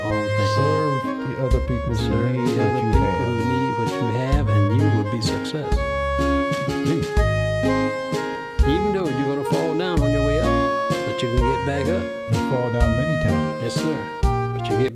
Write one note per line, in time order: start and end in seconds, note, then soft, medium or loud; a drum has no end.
0.00 0.10 D#5 medium
0.08 0.70 G#2 medium
0.08 1.01 C5 loud
0.55 0.77 C4 soft
0.55 0.78 D#4 soft
0.55 0.78 G#4 medium
1.04 1.26 C4 soft
1.04 1.26 D#4 soft
1.04 1.27 G#4 medium
1.04 1.12 C#5 medium
1.18 1.42 A#4 medium
1.42 1.66 C5 medium
1.51 2.13 C#2 medium
1.51 kick medium
1.51 closed hi-hat soft
1.67 1.88 C#5 medium
1.90 2.00 A#4 medium
1.99 2.21 C#4 medium
1.99 2.21 F4 soft
1.99 2.11 G#4 medium
1.99 2.22 G#4 medium
1.99 closed hi-hat soft
2.10 2.35 C5 medium
2.36 2.48 A#4 medium
2.45 2.67 C#4 soft
2.45 2.68 F4 soft
2.45 2.56 G#4 medium
2.45 2.68 G#4 medium
2.45 snare soft
2.45 closed hi-hat soft
2.58 2.94 G#4 medium
2.93 3.54 F#2 medium
2.93 3.90 A#4 medium
2.93 kick medium
2.93 closed hi-hat soft
3.38 3.61 C#4 medium
3.38 3.61 F#4 medium
3.38 3.62 A#4 medium
3.38 closed hi-hat soft
3.86 4.07 C#4 soft
3.86 4.08 F#4 soft
3.86 4.08 A#4 medium
3.86 snare soft
3.86 closed hi-hat soft
3.91 4.01 C#5 medium
4.01 4.24 A#4 medium
4.26 4.35 C5 medium
4.32 4.93 G#2 medium
4.32 kick medium
4.32 closed hi-hat soft
4.47 4.67 C#5 medium
4.69 4.80 A#4 medium
4.79 5.00 C4 medium
4.79 5.01 D#4 soft
4.79 5.01 G#4 medium
4.79 5.02 G#4 medium
4.79 closed hi-hat soft
5.04 5.14 C5 medium
5.25 5.47 C4 soft
5.25 5.47 D#4 soft
5.25 5.48 G#4 soft
5.25 5.60 A#4 medium
5.25 snare medium
5.25 closed hi-hat soft
5.63 5.74 G#4 medium
5.71 6.34 C#2 medium
5.71 kick medium
5.71 closed hi-hat soft
5.77 6.66 C#5 medium
6.19 6.41 C#4 medium
6.19 6.41 F4 medium
6.19 6.42 G#4 medium
6.19 snare soft
6.51 snare soft
6.67 6.90 C#4 medium
6.67 6.91 F4 soft
6.67 6.91 G#4 medium
6.67 7.20 G#4 medium
6.67 snare soft
6.85 snare soft
7.01 snare soft
7.17 7.79 G#1 medium
7.17 7.67 D#5 loud
7.17 kick medium
7.17 closed hi-hat soft
7.63 7.86 C4 medium
7.63 7.86 D#4 medium
7.63 7.87 G#4 medium
7.63 closed hi-hat soft
7.68 8.15 C5 medium
8.11 8.33 C4 soft
8.11 8.34 D#4 soft
8.11 8.34 G#4 medium
8.11 snare soft
8.11 closed hi-hat soft
8.16 8.62 A#4 medium
8.59 9.19 D#2 medium
8.59 8.93 G#4 medium
8.59 kick medium
8.59 closed hi-hat soft
8.95 9.00 G4 medium
9.04 9.26 C4 medium
9.04 9.26 D#4 soft
9.04 9.46 G#4 medium
9.04 9.27 G#4 medium
9.04 closed hi-hat soft
9.44 9.51 A#4 medium
9.51 9.72 C4 medium
9.51 9.73 D#4 soft
9.51 9.73 G#4 medium
9.51 9.95 G#4 medium
9.51 snare medium
9.51 closed hi-hat soft
9.97 10.57 A#1 medium
9.97 kick medium
9.97 closed hi-hat medium
10.01 10.47 D#5 loud
10.42 10.64 A#3 medium
10.42 10.65 C#4 medium
10.42 10.65 F4 medium
10.42 10.92 C#5 medium
10.42 closed hi-hat soft
10.90 11.12 A#3 medium
10.90 11.12 C#4 soft
10.90 11.12 F4 medium
10.90 11.40 C5 medium
10.90 snare medium
10.90 closed hi-hat soft
11.37 11.99 F2 medium
11.37 11.76 A#4 medium
11.37 kick medium
11.37 closed hi-hat soft
11.76 11.86 C5 medium
11.84 12.06 A#3 medium
11.84 12.06 C#4 soft
11.84 12.07 F4 medium
11.84 12.30 C#5 medium
11.84 closed hi-hat soft
12.32 12.54 A#3 soft
12.32 12.55 C#4 soft
12.32 12.55 F4 soft
12.32 12.83 A#4 medium
12.32 snare medium
12.32 closed hi-hat soft
12.80 13.42 D#2 medium
12.80 13.30 D#5 medium
12.80 kick medium
12.80 closed hi-hat soft
13.28 13.49 A#3 soft
13.28 13.50 D#4 medium
13.28 13.50 G4 medium
13.28 13.78 C5 medium
13.28 closed hi-hat soft
13.76 13.98 A#3 medium
13.76 13.98 D#4 soft
13.76 13.98 G4 medium
13.76 14.21 A#4 medium
13.76 snare medium
13.76 closed hi-hat soft
14.23 14.83 A#1 medium
14.23 14.51 G4 medium
14.23 kick medium
14.23 closed hi-hat soft
14.53 14.57 G4 medium
14.59 14.70 F4 medium
14.69 14.88 A#3 medium
14.69 14.88 D#4 soft
14.69 14.88 G4 medium
14.69 closed hi-hat soft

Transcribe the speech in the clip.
own thing. Serve the other people who Serve need the what other you people have. who need what you have, and you will be success. Thank you. Even though you're going to fall down on your way up, but you can get back up. You'll fall down many times. Yes, sir. But you get